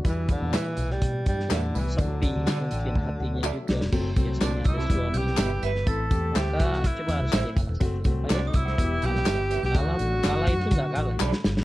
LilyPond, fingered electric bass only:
\new Staff \with { instrumentName = "Fingered electric bass" } { \clef bass \time 4/4 \key e \minor \tempo 4 = 124 e,8. e,16 e8 b,,8 b,8 g,8 e,8 c,8 | d,8. d,16 d8 a,,8 d,8 d,8. r16 c,16 e,,16 | fis,,8 c,8 c,8 c,8 e,,8 b,,8 g,,8 g,,8 | a,,8 e,8 d,8 c,8. r16 e,16 c,16 a,,16 r16 fis,,16 e,,16 |
fis,,8 c,8 c,8 c,8 e,,8 b,,8 g,,8. b,,16 | d,8 a,,8 fis,,8 fis,8 d8 a,,8 b,,16 r16 g,,16 a,,16 | }